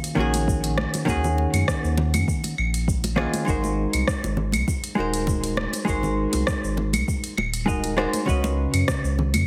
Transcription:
Already playing: D#3 A#3 C#4 F4 F#4 G#4
0.04 closed hi-hat, shaker
0.15 A#1 D#3 A#3 C#4 F#4
0.20 G#4
0.34 closed hi-hat, muted conga, shaker
0.48 kick, shaker
0.64 closed hi-hat, shaker
0.78 cross-stick, high conga
0.94 closed hi-hat, muted conga, shaker
1.05 D#2 D#3 A#3 C#4 F#4, kick, shaker
1.10 G#4
1.24 low conga, shaker
1.38 muted conga
1.53 F#2, closed hi-hat, high conga, claves, shaker
1.68 kick, cross-stick, shaker
1.84 D#2, shaker
1.98 muted conga, low conga
2.14 F#2, closed hi-hat, high conga, claves, shaker
2.28 kick, shaker
2.44 closed hi-hat, muted conga, shaker
2.58 A#1, claves
2.74 closed hi-hat, shaker
2.88 kick, shaker
3.04 closed hi-hat, muted conga, shaker
3.16 D#3 A#3 C#4 F4 F#4 G#4, cross-stick
3.34 closed hi-hat, high conga, shaker
3.45 G#1 G#3 D#4 F#4 A#4, kick, shaker
3.50 C5
3.64 muted conga, shaker
3.93 C2, closed hi-hat, claves, shaker
4.08 kick, cross-stick, shaker
4.23 G#1, muted conga, shaker
4.37 low conga
4.52 C2, closed hi-hat, high conga, claves, shaker
4.68 kick, muted conga, shaker
4.84 closed hi-hat, shaker
4.95 D#1 G#3 D#4 F#4 A#4
5.00 C5
5.14 closed hi-hat, shaker
5.27 kick, muted conga, shaker
5.44 closed hi-hat, shaker
5.57 cross-stick, high conga
5.73 closed hi-hat, muted conga, shaker
5.85 G#1 G#3 D#4 F#4 A#4, kick, shaker
5.90 C5
6.03 low conga, shaker
6.33 C2, closed hi-hat, muted conga, high conga, shaker
6.47 kick, cross-stick, shaker
6.63 G#1, shaker
6.77 muted conga, low conga
6.93 C2, closed hi-hat, high conga, claves, shaker
7.08 kick, shaker
7.24 closed hi-hat, shaker
7.37 D#1, muted conga, claves
7.54 closed hi-hat, shaker
7.66 G#3 D#4 F#4 A#4 D#5, kick, shaker
7.84 closed hi-hat, muted conga, shaker
7.97 G#3 D#4 F#4 A#4 C5, cross-stick
8.13 closed hi-hat, high conga, shaker
8.25 C#2 C#3 C#4 F#4 B4, kick, shaker
8.30 D#5
8.44 muted conga, shaker
8.73 F#2, closed hi-hat, claves, shaker
8.88 kick, cross-stick, muted conga, shaker
9.04 C#2, shaker
9.19 low conga
9.34 F#2, closed hi-hat, high conga, claves, shaker

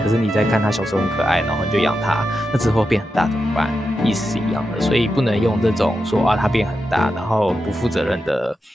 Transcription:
Already playing: A1 C#3 A3 C#4 E4 E5
0.14 A#2 D5
0.28 C#3 E5
0.41 E1 E3 A3 C#4 E4
0.69 C2 A#2 D5
0.82 A2 C#5
0.94 D2 A2 D3 A3 C4 D4 F4 D5
1.77 A1 D3 A3 C4 D4 F4
2.59 D2 D3 A3 C4 D4 F4
3.14 D2 D3 F3 A3 D4 E4 F4
3.18 A3
3.44 A#3
3.72 A3
3.97 A1 D3 F3 G3 A3 D4 E4 F4
4.26 A3
4.67 F3
4.79 D2 D3 F3 A3 D4 E4 F4
5.07 G3
5.33 F2 C3 D#3 A3 C4 D#4 F4
6.14 C2 C3 D#3 A3 C4 D#4 F4
6.94 F2 C3 D#3 A3 C4 D#4 F4
7.47 E2 B2 D3 G#3 B3 D4 E4

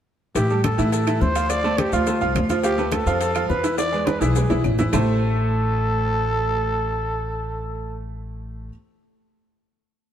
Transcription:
0.35 A1 E3 E4 G4 E5, high bongo, high conga, high timbale, maracas
0.50 G3 G4 A4, high conga, maracas
0.64 A4, high bongo, high conga, high timbale, claves, maracas
0.78 A2 E3 E4 E5, high bongo, high conga, maracas
0.92 A4, high bongo, high conga, high timbale, maracas
1.07 E3 E4 E5, high bongo, high conga, high timbale, claves, maracas
1.21 D2 C5, high bongo, low bongo, high conga, maracas
1.35 F3 F4 F5, high bongo, high conga, high timbale, maracas
1.50 D5, high bongo, high conga, high timbale, claves, maracas
1.64 A3 A4 C5, high conga, maracas
1.78 G4, high bongo, high conga, high timbale, claves, maracas
1.92 D2 F3 F4 F5, high bongo, high conga, maracas
2.07 A3 A4 C5, high bongo, high conga, high timbale, maracas
2.21 C2 F3 F4 F5, high bongo, high conga, maracas
2.35 D2, high bongo, low bongo, high conga, high timbale, low timbale, claves, maracas
2.49 F3 F4 F5, high bongo, high conga, high timbale, maracas
2.63 F3 F4 G4 F5, high bongo, high conga, high timbale, maracas
2.77 A3 A4 B4, high conga, maracas
2.92 A4, high bongo, high conga, high timbale, claves, maracas
3.06 F2 F3 F4 F5, high bongo, high conga, maracas
3.20 A4, high bongo, high conga, high timbale, maracas
3.35 F3 F4 F5, high bongo, high conga, high timbale, claves, maracas
3.49 E2 B4, high bongo, low bongo, high conga, maracas
3.64 E3 E4 E5, high bongo, high conga, high timbale, maracas
3.78 D5, high bongo, high conga, high timbale, claves, maracas
3.92 G#3 G#4 B4, high conga, maracas
4.06 B4, high bongo, high conga, high timbale, claves, maracas
4.20 B1 E3 E4 G#4 E5, high bongo, high conga, maracas
4.35 G#3 G#4 B4, high bongo, high conga, low timbale, maracas
4.50 B1 E3 E4 E5, low bongo, high conga, low timbale, maracas
4.64 A1, low bongo, high conga, claves, maracas
4.79 E3 E4 E5, low bongo, high conga, low timbale, maracas
4.93 A1 A3 E4 G4 A4 C5 E5, low bongo, low conga, low timbale, claves, maracas

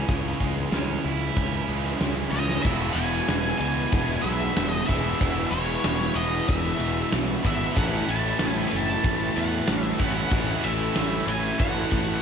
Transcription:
Already playing: E3 G#3 C#4 E4
0.07 C#2 C#3 E3 G#3 C#4, kick, closed hi-hat
0.40 C#2 G#3, kick
0.72 C#2 C#4, snare, closed hi-hat
1.04 C#2 E4
1.36 C#2 C#4, kick, closed hi-hat
1.68 C#2 C#3 E3 G#3 C#4
1.85 snare
2.00 C#2 C#3 E3 G#3 C#4, snare, closed hi-hat
2.32 C#2 C#4 D#5, snare
2.49 snare
2.63 E1 E2 B2 E3 G#3 B3 E4 G#4 B4 E5, kick, crash, shaker
2.67 E4
2.93 E1 E2 G#5
2.97 B2 E3, ride, shaker
3.29 E1 E2 B2 E3, snare, ride, shaker
3.58 C#2 E2 B2 E3 G#5, ride, shaker
3.92 E1 E2 B2 E3, kick, ride, shaker
4.22 B1 E2 B2 E3 E5, ride
4.56 E1 E2 B2 E3, snare, ride, shaker
4.70 D#5
4.87 E1 E2 B2 E3 G#3 B3 E4 E5, kick, ride, shaker
5.05 shaker
5.20 E1 E2 B2 E3 G#3 B3 E4 G#4 B4, kick, ride, shaker
5.51 E1 E2 B2 E3 C#5, ride, shaker
5.84 E1 E2 B2 E3, snare, ride, shaker
6.16 E1 E2 B2 E3 D#5, ride, shaker
6.48 E1 E2 B2 E3 E5, kick, ride, shaker
6.79 E1 E2 B2 E3, ride, shaker
6.97 shaker
7.12 B1 E2 B2 E3, snare, ride, shaker
7.43 G#1 E2 B2 E3 G#3 B3 E4 E5, kick, ride, shaker
7.61 shaker
7.75 A1 A2 E3 A3 C#4 D4 E4 F4 G4 A#4 F#5, kick, ride, shaker
7.92 C#4 E4 F#4 A4, snare
8.07 A1 A2 E3 A3 A5, ride, shaker
8.39 A1 A2 E3 A3, snare, ride, shaker
8.47 G#5
8.68 G#5, ride
8.72 F#1 A2 E3 A3, shaker
8.76 A5
9.04 A1 A2 E3 A3, kick, ride, shaker
9.35 E2 A2 E3 A3 F#5, ride, shaker
9.53 shaker
9.67 A1 A2 E3 A3, snare, ride, shaker
9.83 E5
9.99 A1 A2 E3 A3 C#4 E4 F#5, kick, ride, shaker
10.16 shaker
10.29 A1 A2 E3 A3 C#4 E4 F#4, kick, ride, shaker
10.34 E4
10.48 shaker
10.63 A1 A2 E3 A3 E5, ride, shaker
10.80 shaker
10.95 A1 A2 E3 A3, snare, ride, shaker
11.13 shaker
11.26 A1 A2 E3 A3 G#5, ride, shaker
11.45 shaker
11.58 A1 A2 E3 A3 F#5, kick, ride, shaker
11.76 shaker
11.91 A1 A2 E3 A3, kick, ride, shaker
12.07 shaker

